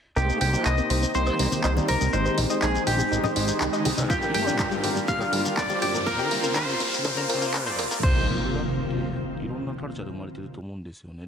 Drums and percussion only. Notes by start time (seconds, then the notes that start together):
0.17 shekere
0.29 shekere
0.41 open hi-hat
0.54 shekere
0.65 clap, shekere
0.78 shekere
0.90 open hi-hat
1.03 shekere
1.15 shekere
1.26 high woodblock, shekere
1.39 open hi-hat
1.52 high conga, shekere
1.64 clap, shekere
1.77 high conga, shekere
1.88 open hi-hat, low conga
2.01 shekere
2.13 shekere
2.26 shekere
2.38 open hi-hat
2.50 shekere
2.62 clap, shekere
2.75 shekere
2.87 open hi-hat
2.99 shekere
3.12 shekere
3.24 low conga, shekere
3.36 open hi-hat
3.48 shekere
3.60 clap, shekere
3.73 shekere
3.85 open hi-hat, high conga
3.98 shekere
4.10 kick, shekere
4.22 shekere
4.34 open hi-hat
4.47 shekere
4.58 kick, clap, shekere
4.71 shekere
4.84 open hi-hat
4.96 shekere
5.08 kick, shekere
5.21 high woodblock, shekere
5.33 open hi-hat
5.45 high conga, shekere
5.57 kick, clap, shekere
5.69 high conga, shekere
5.82 open hi-hat, low conga
5.95 shekere
6.07 kick, shekere
6.19 shekere
6.31 open hi-hat
6.43 shekere
6.55 kick, clap, shekere
6.68 shekere
6.80 kick, open hi-hat
6.94 shekere
7.04 kick, shekere
7.17 low conga, shekere
7.30 open hi-hat
7.42 shekere
7.54 kick, clap, shekere
7.66 shekere
7.79 open hi-hat, high conga, high woodblock
7.91 shekere
8.03 kick, crash